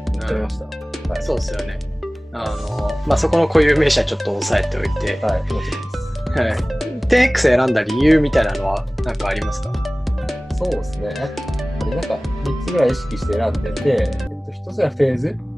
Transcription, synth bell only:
2.46 3.29 D6 loud
4.42 4.83 A5 medium
4.85 5.47 B5 medium
5.50 5.71 C6 medium
5.72 5.93 D6 medium
5.94 6.77 E6 loud
7.90 8.30 B5 medium
8.34 8.54 E6 medium
9.42 10.25 D6 loud
11.37 11.78 A5 medium
11.81 12.42 B5 medium
12.46 12.67 C6 medium
12.68 12.89 D6 medium
12.90 13.73 E6 loud

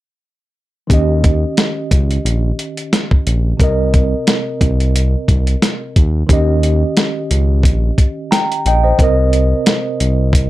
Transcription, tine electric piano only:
0.87 3.54 D#3 medium
0.87 3.55 C#4 medium
0.91 3.56 G4 medium
0.91 3.57 D#5 medium
3.57 5.90 C3 medium
3.57 5.91 C4 medium
3.61 5.92 A#4 medium
3.61 5.93 D#5 medium
6.27 8.94 D#3 medium
6.27 8.95 C#4 medium
6.31 8.96 G4 medium
6.31 8.29 D#5 medium
8.31 8.63 G5 medium
8.31 8.63 A#5 medium
8.67 8.82 D#5 medium
8.67 8.84 G5 medium
8.84 9.16 C5 medium
8.84 9.02 D#5 medium
8.97 10.49 C3 medium
8.97 10.49 C4 medium
9.02 10.49 A#4 medium
9.02 10.49 D#5 medium

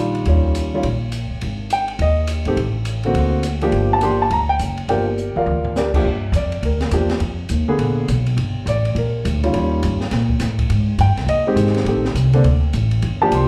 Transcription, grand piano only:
0.00 0.24 D#3 medium
0.00 0.24 G3 medium
0.00 0.25 D4 medium
0.00 0.25 F4 medium
0.27 0.70 D#3 medium
0.27 0.70 G3 medium
0.27 0.70 C#4 medium
0.27 0.71 F4 medium
0.74 0.83 D#3 medium
0.74 0.83 G3 medium
0.74 0.83 C#4 medium
0.74 0.84 F4 medium
1.73 1.99 G5 medium
2.02 2.28 D#5 medium
2.46 2.56 D#3 medium
2.46 2.57 A3 medium
2.46 2.57 C4 medium
2.46 2.57 G4 medium
3.05 3.42 D3 medium
3.05 3.43 A#3 medium
3.05 3.43 C4 medium
3.05 3.43 F#4 medium
3.62 4.00 F3 medium
3.62 4.00 A#3 medium
3.62 4.00 D4 medium
3.62 4.01 G4 medium
3.93 4.03 A5 medium
4.01 4.18 F3 medium
4.01 4.19 A#3 medium
4.01 4.19 D4 medium
4.01 4.19 G4 medium
4.01 4.21 C6 medium
4.22 4.32 A5 medium
4.33 4.50 A#5 loud
4.49 4.56 G5 loud
4.89 5.06 F3 medium
4.89 5.06 A#3 medium
4.89 5.06 D4 medium
4.89 5.34 G4 medium
4.89 5.34 A#4 medium
4.89 5.33 D5 medium
4.89 5.33 G5 medium
5.37 5.74 F4 medium
5.37 5.74 A#4 medium
5.37 5.75 D5 medium
5.37 5.74 F5 medium
5.77 5.89 D4 medium
5.77 5.88 G4 medium
5.77 5.88 A#4 medium
5.77 5.88 D5 medium
5.95 6.05 F3 medium
5.95 6.05 A#3 medium
5.95 6.05 D4 medium
5.95 6.05 G4 medium
6.36 6.62 D5 medium
6.65 6.92 A#4 medium
6.93 7.09 F3 medium
6.93 7.09 A#3 medium
6.93 7.10 D4 medium
6.93 7.10 G4 medium
7.68 8.06 D3 medium
7.68 8.07 A#3 medium
7.68 8.07 B3 medium
7.68 8.07 G#4 medium
8.68 8.95 D5 medium
8.98 9.24 A#4 soft
9.43 9.52 D#3 medium
9.43 9.52 G3 medium
9.43 9.53 C#4 medium
9.43 9.53 F4 medium
9.54 9.97 D#3 medium
9.54 9.97 G3 medium
9.54 9.98 C#4 medium
9.54 9.98 F4 medium
11.01 11.27 G5 medium
11.29 11.56 D#5 medium
11.47 11.85 D#3 medium
11.47 11.85 G#3 medium
11.47 11.85 C4 medium
11.47 11.85 G4 medium
11.88 12.03 D#3 medium
11.88 12.03 A3 medium
11.88 12.04 C4 medium
11.88 12.04 G4 medium
12.33 12.43 D3 medium
12.33 12.44 A#3 medium
12.33 12.44 C4 medium
12.33 12.44 D4 medium
13.21 13.48 F3 medium
13.21 13.48 A#3 medium
13.21 13.48 D4 medium
13.21 13.48 G4 medium
13.21 13.32 A5 medium
13.35 13.48 C6 medium

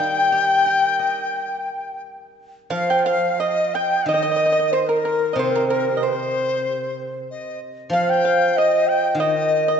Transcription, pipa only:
0.00 1.98 G5 medium
2.70 2.87 F5 medium
2.90 3.05 G5 medium
3.06 3.37 F5 medium
3.40 3.71 D#5 medium
3.75 4.05 G5 medium
4.09 4.13 D#5 medium
4.14 4.21 D#5 medium
4.23 4.29 D#5 medium
4.31 4.35 D#5 medium
4.36 4.43 D#5 medium
4.46 4.51 D#5 medium
4.52 4.58 D#5 medium
4.59 4.66 D#5 medium
4.73 4.88 C5 medium
4.89 5.04 A#4 medium
5.05 5.31 A#4 medium
5.33 5.37 D#5 medium
5.39 5.53 C5 medium
5.55 5.69 A#4 medium
5.70 5.93 A#4 medium
5.97 6.02 D#5 medium
6.03 7.57 C5 medium
7.93 8.22 F5 medium
8.25 8.54 F5 medium
8.58 9.16 D#5 medium
9.20 9.63 D#5 medium
9.68 9.79 D#5 medium

